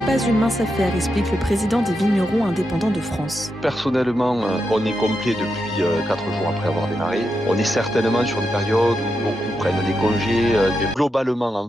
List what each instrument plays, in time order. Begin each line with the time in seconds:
Already playing: double bass section C#2, viola section F3 A#3, cello section A#3, violin section G4 G5
0.20 violin section F4 F5
0.64 double bass section D#2, viola section D#3 C#4, violin section G4 G5
0.88 violin section G#4 G#5
1.10 violin section A#4 A#5
1.34 violin section G#4 G#5
1.57 double bass section G#1, viola section D#3 C4, cello section C4, violin section G4 G5
2.53 viola section D#3 C4, cello section C4, violin section G#4 G#5
3.47 cello section G4
3.94 cello section F4
4.39 double bass section G#1, cello section G#2, viola section G#3 D#4, violin section C5 D#5 G#5
4.61 viola section C4, violin section G#4 C5
4.84 viola section G#3 D#4, violin section C5 D#5 C6
5.06 viola section C4, violin section G#4 C5
5.29 viola section G#3 D#4, violin section C5 D#5 A#5
5.50 viola section C4, violin section G#4 C5
5.73 violin section C5 D#5
5.77 viola section G#3 D#4
5.95 violin section G#4 C5 G#5
5.99 viola section C4
6.15 violin section C5 D#5 F5
6.21 viola section G#3 D#4
6.40 viola section C4, violin section G#4 C5
6.58 violin section C5 D#5 G5
6.64 viola section G#3 D#4
6.83 viola section C4, violin section G#4 C5
7.03 viola section A#3 F4, violin section G#4 C#5 G#5
7.27 viola section C#4 G#4, violin section A#4 F5
7.47 viola section A#3 F4, violin section G#4 C#5
7.68 viola section C#4 G#4, violin section A#4 F5
7.89 viola section A#3 F4, violin section G#4 C#5
8.08 viola section C#4 G#4, violin section A#4 F5
8.30 viola section A#3 F4, violin section G#4 C#5
8.52 viola section C#4 G#4, violin section A#4 F5
8.73 viola section A#3 F4, violin section G#4 C#5
8.95 viola section C#4 G#4, violin section A#4 F5
9.16 viola section A#3 F4, violin section G#4 C#5
9.36 viola section C#4 G#4, violin section A#4 F5
9.57 double bass section G1, cello section G2, viola section A#3 D#4, violin section G4 D#5 G5
9.79 viola section C#4 G4, violin section A#4 C#5
9.99 viola section A#3 D#4, violin section G4 D#5 A#5
10.20 viola section C#4 G4, violin section A#4 C#5
10.40 viola section A#3 D#4, violin section G4 D#5 G#5
10.62 viola section C#4 G4, violin section A#4 C#5
10.83 viola section A#3 D#4
10.87 violin section G4 D#5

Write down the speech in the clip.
pas une mince affaire, explique le président des vignerons indépendants de France. Personnellement, euh, on est complet depuis euh, quatre jours après avoir démarré. On est certainement sur une période où beaucoup prennent des congés, euh, mais globalement en